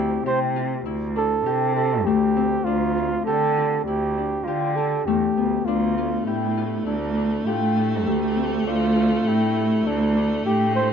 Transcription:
0.00 0.22 D2 medium
0.00 2.06 A3 medium
0.00 2.36 C4 medium
0.00 0.96 D4 medium
0.00 0.62 E4 medium
0.00 0.25 G4 medium
0.00 0.26 G4 medium
0.26 0.82 C3 medium
0.26 1.46 G4 medium
0.26 0.40 C5 medium
0.56 0.92 F4 medium
0.86 1.42 D2 medium
0.86 1.82 E4 medium
1.16 2.66 D4 medium
1.16 1.73 A4 medium
1.46 2.08 C3 medium
1.46 3.27 G4 medium
1.75 2.97 F4 medium
1.75 2.07 A4 medium
2.06 2.62 D2 medium
2.06 5.07 A3 medium
2.06 2.66 G4 medium
2.36 5.36 C4 medium
2.65 3.22 D2 medium
2.65 4.17 D4 medium
2.65 3.25 F4 medium
2.97 3.57 F4 medium
3.25 3.83 D3 medium
3.25 4.47 G4 medium
3.25 3.82 A4 medium
3.57 3.93 F4 medium
3.85 4.43 D2 medium
3.85 4.83 E4 medium
3.85 4.46 G4 medium
4.18 5.67 D4 medium
4.45 5.07 D3 medium
4.45 4.77 F4 medium
4.45 6.27 G4 medium
4.75 5.97 F4 medium
4.75 5.07 A4 medium
5.06 5.34 E2 medium
5.06 8.07 A3 medium
5.06 5.67 G4 medium
5.37 5.64 D2 medium
5.37 8.43 B3 medium
5.65 6.23 D2 medium
5.65 10.92 A3 medium
5.65 7.17 D4 medium
5.65 6.25 F4 medium
5.98 6.57 F4 medium
6.26 6.83 A2 medium
6.26 6.82 E4 medium
6.26 7.46 G4 medium
6.57 6.92 F4 medium
6.86 7.43 D2 medium
6.86 7.47 D4 medium
6.86 7.82 E4 medium
7.17 8.66 D4 soft
7.46 8.08 A2 medium
7.46 7.76 F4 medium
7.46 9.26 G4 medium
7.76 8.96 F4 medium
8.07 8.63 D2 medium
8.07 10.92 A3 medium
8.07 8.63 G4 medium
8.37 10.92 C4 medium
8.66 9.22 D2 medium
8.66 10.16 D4 medium
8.66 9.29 F4 medium
8.97 9.56 F4 medium
9.26 9.82 A2 medium
9.26 9.88 E4 medium
9.26 10.46 G4 medium
9.56 9.93 F4 medium
9.87 10.42 D2 medium
9.87 10.45 D4 medium
9.87 10.82 E4 medium
10.16 10.92 D4 medium
10.45 10.92 A2 medium
10.45 10.74 G4 medium
10.45 10.92 G4 medium
10.76 10.92 F4 medium
10.76 10.89 C5 medium

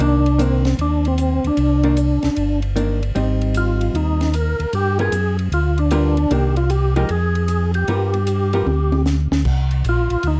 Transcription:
0.00 0.75 C2 medium
0.00 0.23 D#3 medium
0.00 0.24 A#3 medium
0.00 0.24 D4 medium
0.00 0.42 D4 medium
0.00 ride medium
0.26 ride soft
0.38 0.63 D#3 medium
0.38 0.63 A#3 medium
0.38 0.77 C4 medium
0.38 0.63 D4 medium
0.38 hi-hat pedal medium
0.38 ride medium
0.65 snare soft
0.65 ride soft
0.79 1.40 D#2 medium
0.79 1.07 D4 medium
0.79 ride medium
1.05 1.47 C4 medium
1.05 ride soft
1.18 hi-hat pedal medium
1.18 ride medium
1.44 1.51 D#2 soft
1.44 2.60 D4 medium
1.44 ride soft
1.57 2.19 C2 medium
1.57 ride medium
1.83 1.96 D#3 medium
1.83 1.96 A#3 medium
1.83 1.96 D4 medium
1.83 ride soft
1.97 hi-hat pedal medium
1.97 ride medium
2.23 2.30 C2 soft
2.23 snare soft
2.23 ride soft
2.36 3.12 G1 medium
2.36 ride medium
2.62 ride soft
2.76 2.99 D#3 medium
2.76 3.00 A#3 medium
2.76 3.00 D4 medium
2.76 hi-hat pedal medium
2.76 ride medium
3.03 ride soft
3.15 3.90 G#1 medium
3.15 4.25 G3 medium
3.15 4.26 C4 medium
3.15 4.26 D#4 medium
3.15 ride medium
3.41 ride soft
3.54 3.97 F4 medium
3.54 hi-hat pedal medium
3.54 ride medium
3.81 ride soft
3.93 4.55 D#2 medium
3.93 4.35 D#4 medium
3.93 ride medium
4.21 snare soft
4.21 ride soft
4.34 4.74 A#4 loud
4.34 hi-hat pedal medium
4.34 ride medium
4.59 4.66 D#2 soft
4.59 ride soft
4.73 5.10 G2 medium
4.73 4.98 G4 loud
4.73 ride medium
4.99 5.11 G3 medium
4.99 5.11 B3 medium
4.99 5.11 F4 medium
4.99 5.37 G#4 loud
4.99 5.12 A#4 medium
4.99 ride soft
5.12 5.49 F#2 medium
5.12 hi-hat pedal medium
5.12 ride medium
5.39 ride soft
5.52 6.27 D2 medium
5.52 5.79 F4 medium
5.52 ride medium
5.78 6.33 D4 medium
5.78 ride soft
5.91 6.15 G3 medium
5.91 6.15 B3 medium
5.91 6.15 F4 medium
5.91 6.15 A#4 medium
5.91 hi-hat pedal medium
5.91 ride medium
6.17 ride soft
6.30 7.05 C2 medium
6.30 6.54 D#3 medium
6.30 6.54 A#3 medium
6.30 6.55 D4 medium
6.30 6.55 G4 medium
6.30 ride medium
6.56 6.71 F4 medium
6.56 ride soft
6.70 6.94 G4 loud
6.70 hi-hat pedal medium
6.70 ride medium
6.96 7.08 F3 medium
6.96 7.08 G#3 medium
6.96 7.08 D#4 medium
6.96 7.08 G4 medium
6.96 7.10 A#4 medium
6.96 ride soft
7.09 7.84 F2 medium
7.09 7.71 G#4 medium
7.09 ride medium
7.35 ride soft
7.48 hi-hat pedal medium
7.48 ride medium
7.74 9.02 G4 medium
7.74 ride soft
7.88 8.63 G2 medium
7.88 8.12 G3 medium
7.88 8.12 B3 medium
7.88 8.12 F4 medium
7.88 8.12 A#4 medium
7.88 ride medium
8.14 ride soft
8.27 hi-hat pedal medium
8.27 ride medium
8.53 8.65 G3 medium
8.53 8.66 B3 medium
8.53 8.66 F4 medium
8.53 8.66 A#4 medium
8.53 ride soft
8.66 9.28 D2 medium
8.66 high tom soft
8.92 high tom medium
9.06 snare medium
9.06 hi-hat pedal medium
9.31 9.44 D2 medium
9.31 snare medium
9.45 9.84 C2 medium
9.45 kick medium
9.45 crash medium
9.71 ride soft
9.84 10.09 A#1 medium
9.84 hi-hat pedal medium
9.84 ride medium
9.89 10.27 F4 medium
10.10 10.17 A#1 soft
10.10 ride soft
10.23 10.39 D2 medium
10.23 ride medium
10.27 10.39 D#4 medium

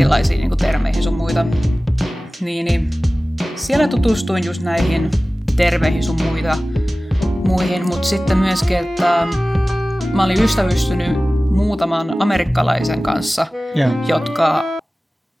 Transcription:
0.00 1.13 F1 loud
0.00 0.22 G#3 medium
0.00 0.42 G#3 medium
0.00 0.43 B3 medium
0.00 0.43 D#4 medium
0.00 0.44 G4 medium
0.12 closed hi-hat soft
0.24 kick medium
0.24 closed hi-hat medium
0.59 snare loud
0.59 closed hi-hat medium
0.93 1.22 G#3 medium
0.93 1.22 B3 medium
0.93 1.23 D4 medium
0.93 1.23 F4 medium
0.93 closed hi-hat medium
1.17 1.28 G#1 medium
1.28 1.83 A#1 loud
1.28 1.73 G#3 medium
1.28 1.73 B3 medium
1.28 1.74 D4 medium
1.28 1.74 F4 medium
1.28 closed hi-hat medium
1.53 kick medium
1.53 snare soft
1.63 kick medium
1.63 closed hi-hat medium
1.87 1.98 B1 medium
1.87 kick medium
1.98 snare loud
1.98 closed hi-hat medium
2.34 closed hi-hat medium
2.69 3.35 D#2 loud
2.69 kick loud
2.69 closed hi-hat medium
2.92 closed hi-hat soft
3.04 kick medium
3.04 closed hi-hat medium
3.38 snare loud
3.38 closed hi-hat medium
3.62 muted upright bass stroke soft
3.72 4.74 F#2 medium
3.72 3.82 F3 medium
3.72 4.73 A#3 medium
3.72 4.74 C#4 medium
3.72 4.74 F4 loud
3.72 closed hi-hat medium
3.78 4.76 F#3 medium
3.97 kick loud
4.08 closed hi-hat medium
4.42 closed hi-hat medium
4.77 5.10 C2 medium
4.77 5.05 F#3 medium
4.77 5.06 A#3 medium
4.77 5.06 C#4 medium
4.77 5.07 F#4 medium
4.77 snare loud
4.77 closed hi-hat medium
5.13 5.45 G#1 medium
5.13 kick medium
5.13 closed hi-hat medium
5.48 6.72 A#1 medium
5.48 kick loud
5.48 closed hi-hat medium
5.71 closed hi-hat soft
5.81 6.10 G#3 medium
5.81 6.10 C4 medium
5.81 6.11 C#4 medium
5.81 6.11 F4 medium
5.81 kick medium
5.81 closed hi-hat medium
6.07 closed hi-hat medium
6.18 snare loud
6.18 closed hi-hat medium
6.41 6.53 G#3 soft
6.41 6.52 C#4 medium
6.53 6.75 C4 medium
6.53 6.75 F4 medium
6.53 closed hi-hat medium
6.75 6.87 C#2 medium
6.75 7.09 D#4 medium
6.75 7.09 G#4 medium
6.75 kick loud
6.88 7.19 D#2 medium
6.88 closed hi-hat medium
7.11 kick medium
7.11 snare soft
7.21 7.44 F2 medium
7.21 8.22 G3 medium
7.21 8.22 A#3 medium
7.21 8.22 C#4 medium
7.21 8.23 F4 loud
7.21 kick loud
7.21 closed hi-hat medium
7.46 7.57 D#2 medium
7.46 kick medium
7.57 7.89 D#3 medium
7.57 snare loud
7.57 closed hi-hat medium
7.92 8.28 D#2 medium
7.92 8.31 C#4 medium
7.92 closed hi-hat medium
8.26 8.93 G#1 loud
8.26 8.54 A#3 medium
8.26 8.54 C4 medium
8.26 8.55 D#4 medium
8.26 8.62 D#4 loud
8.26 8.55 F4 medium
8.26 kick loud
8.26 closed hi-hat medium
8.51 closed hi-hat soft
8.60 8.66 E4 medium
8.60 9.02 F4 medium
8.60 kick medium
8.60 closed hi-hat medium
8.97 9.36 G#4 medium
8.97 snare medium
8.97 closed hi-hat medium
9.20 muted upright bass stroke soft
9.32 10.33 A#1 medium
9.32 9.68 G4 medium
9.32 closed hi-hat medium
9.55 kick loud
9.67 10.01 G4 loud
9.67 closed hi-hat medium
10.00 10.29 A#3 medium
10.00 10.29 C4 medium
10.00 10.30 D#4 medium
10.00 10.06 E4 medium
10.00 10.30 F4 medium
10.00 closed hi-hat medium
10.04 10.38 F4 medium
10.36 10.68 G#1 loud
10.36 10.60 D#4 medium
10.36 snare loud
10.36 closed hi-hat medium
10.63 10.68 C#4 medium
10.70 11.03 A#1 medium
10.70 10.98 A#3 medium
10.70 10.99 D4 medium
10.70 11.00 D#4 medium
10.70 11.00 G4 medium
10.70 kick medium
10.70 closed hi-hat medium
10.75 11.39 C4 medium
11.06 11.60 C2 loud
11.06 12.06 A#3 medium
11.06 12.06 D4 medium
11.06 12.07 D#4 medium
11.06 11.16 F4 medium
11.15 12.11 G4 medium
12.09 12.38 A3 medium
12.09 12.39 C#4 medium
12.09 12.39 D#4 medium
12.09 12.39 G#4 medium
12.34 12.45 D#2 medium
12.46 13.00 B1 loud
12.80 13.24 A3 medium
12.80 13.25 C#4 medium
12.80 13.25 D#4 medium
12.80 13.26 G#4 medium
13.04 13.14 C#2 medium
13.53 13.80 B3 medium
13.83 14.29 A#2 medium
13.83 14.29 A3 medium
13.83 13.89 B3 medium
13.83 14.30 C4 medium
13.83 14.30 D4 medium
13.83 14.30 F4 medium
13.88 14.23 C4 medium
14.21 14.56 D4 loud
14.56 14.79 E4 loud

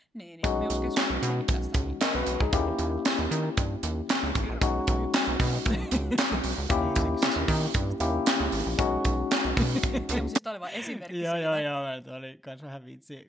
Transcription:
0.43 0.62 B1 loud
0.43 2.48 G#3 medium
0.43 2.49 C#4 medium
0.43 1.98 D#4 medium
0.43 1.98 F#4 medium
0.43 kick loud
0.43 closed hi-hat medium
0.70 0.88 B1 loud
0.70 closed hi-hat medium
0.96 snare medium
0.96 clap medium
0.96 closed hi-hat medium
1.10 1.19 B1 medium
1.22 1.41 B2 loud
1.22 closed hi-hat medium
1.48 1.67 B1 medium
1.48 kick loud
1.48 closed hi-hat medium
1.74 1.93 C#2 medium
1.74 kick loud
1.74 closed hi-hat medium
2.01 2.14 A#4 soft
2.01 2.14 D#5 medium
2.01 snare loud
2.01 clap loud
2.01 closed hi-hat medium
2.15 2.23 B1 medium
2.15 2.40 F#4 medium
2.15 2.40 B4 medium
2.26 2.37 B1 medium
2.26 closed hi-hat medium
2.40 2.49 C#2 medium
2.40 2.66 D#4 medium
2.40 2.66 G#4 medium
2.40 kick medium
2.52 2.71 D#2 loud
2.52 4.57 A#3 medium
2.52 4.57 C#4 medium
2.52 4.58 E4 medium
2.52 4.58 G4 medium
2.52 kick loud
2.52 closed hi-hat medium
2.79 2.97 D#2 loud
2.79 closed hi-hat medium
3.05 snare loud
3.05 clap medium
3.05 closed hi-hat medium
3.19 3.27 D#2 medium
3.31 3.49 D#3 loud
3.31 closed hi-hat medium
3.57 3.76 G2 medium
3.57 kick loud
3.57 closed hi-hat medium
3.83 4.02 D#2 medium
3.83 closed hi-hat medium
4.09 snare loud
4.09 clap medium
4.09 closed hi-hat medium
4.23 4.32 C#2 loud
4.35 4.45 G#1 loud
4.35 kick medium
4.35 closed hi-hat medium
4.49 4.58 A#1 medium
4.61 4.80 B1 loud
4.61 6.66 G#3 medium
4.61 6.66 C#4 medium
4.61 6.66 D#4 medium
4.61 6.67 F#4 medium
4.61 kick loud
4.61 closed hi-hat medium
4.87 5.06 B1 loud
4.87 kick medium
4.87 closed hi-hat medium
5.14 snare loud
5.14 clap medium
5.14 closed hi-hat medium
5.27 5.36 B1 loud
5.40 5.58 B2 loud
5.40 kick medium
5.40 open hi-hat medium
5.66 5.84 B1 loud
5.66 kick loud
5.66 closed hi-hat medium
5.91 6.10 C#2 loud
5.91 closed hi-hat medium
6.18 snare loud
6.18 clap medium
6.18 closed hi-hat loud
6.32 6.40 B1 medium
6.44 6.54 B1 medium
6.44 open hi-hat medium
6.58 6.67 C#2 medium
6.69 6.88 D#2 loud
6.69 7.97 A#3 medium
6.69 7.98 C#4 medium
6.69 7.98 E4 medium
6.69 7.98 G4 medium
6.69 kick loud
6.69 closed hi-hat medium
6.96 7.15 D#2 loud
6.96 kick medium
6.96 closed hi-hat medium
7.22 snare loud
7.22 clap medium
7.22 closed hi-hat medium
7.36 7.45 D#2 medium
7.48 7.67 D#3 loud
7.48 kick medium
7.48 open hi-hat medium
7.74 7.93 G2 loud
7.74 kick loud
7.74 closed hi-hat medium
8.00 8.19 D#2 loud
8.00 8.79 A#3 medium
8.00 8.77 C#4 medium
8.00 8.79 E4 medium
8.00 8.79 G4 medium
8.00 closed hi-hat medium
8.26 snare loud
8.26 clap medium
8.26 closed hi-hat loud
8.40 8.49 C#2 medium
8.52 8.62 G#1 medium
8.52 open hi-hat medium
8.66 8.75 A#1 medium
8.78 8.97 B1 loud
8.78 10.39 G#3 medium
8.78 10.39 C#4 medium
8.78 10.39 D#4 medium
8.78 10.39 F#4 medium
8.78 kick loud
8.78 closed hi-hat medium
9.05 9.23 B1 loud
9.05 kick medium
9.05 closed hi-hat medium
9.31 snare loud
9.31 clap medium
9.31 closed hi-hat medium
9.45 9.53 B1 medium
9.57 9.75 B2 loud
9.57 kick medium
9.57 open hi-hat medium
9.83 10.02 B1 medium
9.83 kick loud
9.83 closed hi-hat medium
10.09 10.28 C#2 loud
10.09 closed hi-hat medium
10.35 closed hi-hat loud

